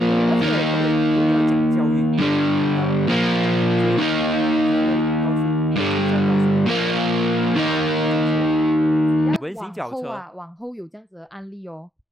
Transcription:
Already playing: A#2 F3 A#3
0.42 D#3 A#3 D#4
2.19 G2 D3 G3
3.08 A#2 F3 A#3
3.98 D#3 A#3 D#4
5.76 G2 D3
5.80 G3
6.66 A#2 F3 A#3
7.55 D#3 A#3 D#4

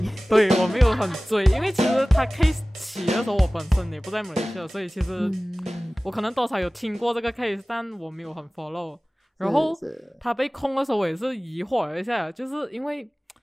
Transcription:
0.17 closed hi-hat
0.37 closed hi-hat
0.50 snare, closed hi-hat
0.70 closed hi-hat
0.81 kick, closed hi-hat
1.02 closed hi-hat
1.14 closed hi-hat
1.46 kick, closed hi-hat
1.66 closed hi-hat
1.78 snare, closed hi-hat
1.99 closed hi-hat
2.11 kick, closed hi-hat
2.30 closed hi-hat
2.43 kick, closed hi-hat
2.75 closed hi-hat
2.95 snare, closed hi-hat
3.07 snare, closed hi-hat
3.39 kick, closed hi-hat
3.59 closed hi-hat
3.72 kick, closed hi-hat
4.04 closed hi-hat
4.24 closed hi-hat
4.36 snare, closed hi-hat
4.69 closed hi-hat
4.88 closed hi-hat
5.01 kick, closed hi-hat
5.33 closed hi-hat
5.53 closed hi-hat
5.65 snare, closed hi-hat
5.97 kick, closed hi-hat
6.17 closed hi-hat
6.30 closed hi-hat
6.50 closed hi-hat
6.62 kick, closed hi-hat
6.82 closed hi-hat
6.94 snare, closed hi-hat
7.27 kick, closed hi-hat
7.47 closed hi-hat
7.59 closed hi-hat
7.91 closed hi-hat
8.11 snare, closed hi-hat
8.24 snare, closed hi-hat
8.56 closed hi-hat
8.76 closed hi-hat
8.88 closed hi-hat
9.20 closed hi-hat
9.40 closed hi-hat
9.52 snare, closed hi-hat
9.73 closed hi-hat
9.85 closed hi-hat
10.04 closed hi-hat

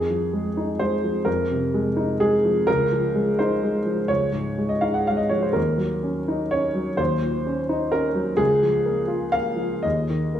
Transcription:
Already playing: F2 G#4
0.10 F3
0.33 G#3
0.57 D#4
0.79 G#3 C5
1.04 F3
1.25 F2 A#4
1.51 C3
1.74 G#3
1.97 D#4
2.20 G#3 G#4
2.45 F3
2.67 C#2 A#4
2.92 F3
3.15 G#3
3.39 D#4 C5
3.63 G#3
3.86 F3
4.08 C#2 C#5
4.32 G#2
4.58 G#3
4.69 D#5
4.81 D#4 F5
4.94 F#5
5.07 G#3 F5
5.17 D#5
5.29 F3 C#5
5.42 C5
5.53 D#2 A#4
5.78 F#3
6.03 C#4
6.28 D#4
6.51 C#4 C#5
6.74 F#3
6.97 D#2 C5
7.22 A#2
7.47 C#4
7.69 D#4
7.92 C#4 A#4
8.14 F#3
8.37 C#2 G#4
8.62 F3
8.86 A#3
9.07 F4
9.32 A#3 F5
9.56 F3
9.83 D#2 D#5
10.10 D#3
10.35 A#3

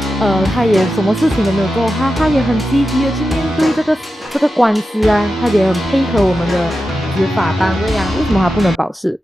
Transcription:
Already playing: C#2 C#3 G#3 C#4
0.01 ride
0.45 A1 A2 E3 A3, kick, ride
0.74 snare, ride
1.17 ride
1.30 E2 E3 B3 E4, kick, snare
1.44 ride
1.87 ride
2.16 B1 B2 F#3 B3, kick, ride
2.59 ride
2.88 ride
3.31 E2 E3 B3 E4, kick, ride
3.59 snare, ride
4.03 ride
4.19 snare
4.31 ride
4.75 ride
5.02 E2 E3 B3 E4, kick, ride
5.46 ride
5.74 ride
6.17 B1 B2 F#3 B3, kick, ride
6.44 C#2 C#3 G#3 C#4, snare
6.69 snare
6.87 E2 E3 B3 E4, high tom
7.03 high tom
7.15 F#2 F#3 C#4 F#4, mid tom
7.39 mid tom
7.58 A2 A3 E4, floor tom
7.73 F#2 F#3 C#4, floor tom
7.86 C#1 C#2 G#2 C#3, kick, crash
8.29 E1 E2 B2 E3, kick
8.59 crash

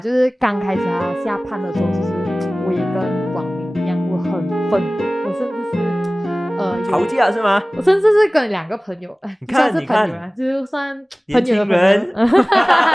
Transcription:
0.51 G#4
0.74 A#3 C#4 G#4 A#4 C5
1.00 C#4 G#4 C5 C#5
1.26 A#4
1.44 A#4
1.50 G#4
1.74 G2 F3 B3 D#4 G4
2.03 A4
2.25 F3 B3 D#4 G4
2.52 F4
2.76 C3 F#3 A#3 D#4 F#4
3.01 F#3 A#3 D#4 A4
3.27 A#4
3.75 F3 C4 D#4 A4
4.24 C4 D#4 A4
4.51 G#4
4.74 A#3 C#4 G#4 C5
4.98 C#4 G#4 A#4 C5
5.25 C#5
5.51 A#4
5.72 F3 C#4 G#4 C5
6.24 C#4 F4 G#4 C5
6.49 A#4
6.71 A#3
6.97 C#4 G#4 C5
7.73 F3 C#4 G#4 C5
8.22 C#4 G#4 C5

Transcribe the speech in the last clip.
就是刚开始他下判的时候，其实我也跟网民一样，我很愤怒，我甚至是呃有吵架是吗？我甚至是跟两个朋友，哎你 看是朋友啊，就算年朋友的朋轻人友，